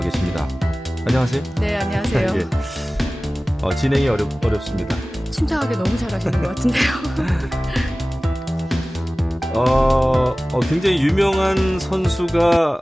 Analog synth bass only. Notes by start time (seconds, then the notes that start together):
0.14 G1
0.38 C2
0.62 E2
0.86 E2
1.09 E2
1.33 E2
1.57 E2
1.81 E2
2.05 E1
2.28 E2
2.52 D2
2.76 D2
3.00 D2
3.23 D2
3.47 D2
3.71 D2
3.95 D1
4.19 D2
4.43 A1
4.66 A1
4.90 A1
5.14 A1
5.38 A1
5.62 A2
5.86 A1
6.09 A1
6.33 C2
6.57 C2
6.81 C2
7.05 C2
7.28 C2
7.52 C2
7.76 G1
8.00 C2
8.24 E2
8.47 E2
8.71 E2
8.95 E2
9.19 E2
9.43 E2
9.66 E1
9.90 E2
10.14 D2
10.38 D2
10.62 D2
10.85 D2
11.09 D2
11.33 D2
11.57 D1
11.81 D2
12.05 A1
12.28 A1
12.52 A1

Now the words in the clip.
계십니다. 안녕하세요. 네, 안녕하세요. 예. 어, 진행이 어렵, 어렵습니다. 침착하게 너무 잘하시는 것 같은데요. 어, 어, 굉장히 유명한 선수가